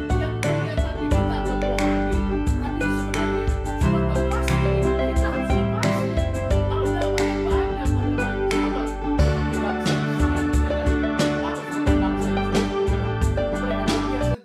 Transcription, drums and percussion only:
0.10 kick, shaker
0.43 finger snap, shaker
0.77 kick, shaker
1.11 kick, shaker
1.45 shaker
1.62 finger snap
1.79 finger snap, shaker
2.12 kick, shaker
2.47 kick, shaker
2.81 shaker
2.98 shaker
3.14 finger snap, shaker
3.48 kick, shaker
3.65 shaker
3.81 kick, shaker
4.15 shaker
4.31 finger snap, shaker
4.48 finger snap, shaker
4.82 shaker
5.16 kick, shaker
5.50 kick, shaker
5.83 finger snap, shaker
6.17 kick, shaker
6.34 shaker
6.51 kick, shaker
6.86 shaker
7.02 finger snap, shaker
7.18 finger snap, shaker
7.50 kick, shaker
7.85 kick, shaker
8.20 shaker
8.51 finger snap, shaker
8.87 shaker
9.19 kick, crash
9.53 shaker
9.86 snare, shaker
10.19 kick, shaker
10.36 shaker
10.53 kick, shaker
10.86 kick, shaker
11.19 snare, shaker
11.55 shaker
11.72 shaker
11.87 kick, shaker
12.21 shaker
12.55 snare, shaker
12.87 kick, shaker
13.21 kick, shaker
13.55 shaker
13.88 snare, shaker
14.23 shaker

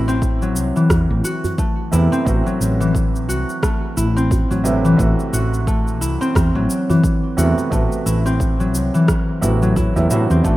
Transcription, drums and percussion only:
0.09 shaker
0.22 kick, shaker
0.42 shaker
0.56 djembe slap, shaker
0.76 shaker
0.90 kick, cross-stick, djembe bass, shaker
1.25 shaker
1.44 djembe bass, shaker
1.58 kick, shaker
1.93 shaker
2.13 djembe slap, djembe tone, shaker
2.27 kick, shaker
2.47 shaker
2.61 shaker
2.81 shaker
2.95 kick, shaker
3.16 shaker
3.30 djembe slap, shaker
3.49 shaker
3.63 kick, cross-stick, shaker
3.97 shaker
4.17 shaker
4.31 kick, djembe bass, shaker
4.51 djembe tone, shaker
4.65 djembe tone, shaker
4.85 djembe slap, shaker
4.99 kick, shaker
5.20 shaker
5.34 shaker
5.54 shaker
5.67 kick, shaker
5.88 shaker
6.02 djembe slap, shaker
6.22 shaker
6.35 kick, cross-stick, djembe bass, shaker
6.70 shaker
6.90 djembe bass, shaker
7.04 kick, shaker
7.38 shaker
7.58 djembe slap, djembe tone, shaker
7.72 kick, shaker
7.92 shaker
8.07 shaker
8.26 djembe tone, shaker
8.40 kick, shaker
8.60 shaker
8.75 djembe slap, shaker
8.95 shaker
9.08 kick, cross-stick, shaker
9.43 shaker
9.62 shaker
9.76 kick, djembe bass, shaker
9.96 djembe tone, shaker
10.10 djembe tone, shaker
10.30 djembe slap, shaker
10.45 kick, shaker

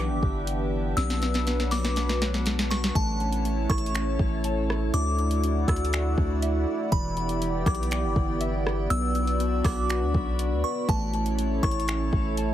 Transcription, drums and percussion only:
0.23 kick
0.47 closed hi-hat
0.97 snare, closed hi-hat
1.10 snare
1.22 snare, closed hi-hat
1.34 snare, closed hi-hat
1.47 snare, closed hi-hat
1.60 snare
1.71 snare, open hi-hat
1.85 snare
1.96 snare, closed hi-hat
2.09 snare
2.22 snare
2.34 snare
2.46 snare, closed hi-hat
2.59 snare
2.71 snare
2.84 snare
2.95 kick, closed hi-hat
3.20 closed hi-hat
3.33 closed hi-hat
3.45 closed hi-hat
3.70 kick, cross-stick, closed hi-hat
3.78 closed hi-hat
3.86 closed hi-hat
3.95 finger snap, closed hi-hat
4.19 kick
4.44 closed hi-hat
4.70 cross-stick
4.94 closed hi-hat
5.18 closed hi-hat
5.31 closed hi-hat
5.44 closed hi-hat
5.68 kick, cross-stick, closed hi-hat
5.76 closed hi-hat
5.85 closed hi-hat
5.93 finger snap, closed hi-hat
6.18 kick
6.42 closed hi-hat
6.92 kick, closed hi-hat
7.17 closed hi-hat
7.29 closed hi-hat
7.42 closed hi-hat
7.66 kick, cross-stick, closed hi-hat
7.75 closed hi-hat
7.83 closed hi-hat
7.91 finger snap, closed hi-hat
8.16 kick
8.41 closed hi-hat
8.67 cross-stick
8.90 closed hi-hat
9.15 closed hi-hat
9.27 closed hi-hat
9.40 closed hi-hat
9.64 kick, cross-stick, open hi-hat
9.90 finger snap, closed hi-hat
10.14 kick
10.39 closed hi-hat
10.89 kick, closed hi-hat
11.13 closed hi-hat
11.26 closed hi-hat
11.39 closed hi-hat
11.63 kick, cross-stick, closed hi-hat
11.71 closed hi-hat
11.80 closed hi-hat
11.88 finger snap, closed hi-hat
12.13 kick
12.37 closed hi-hat

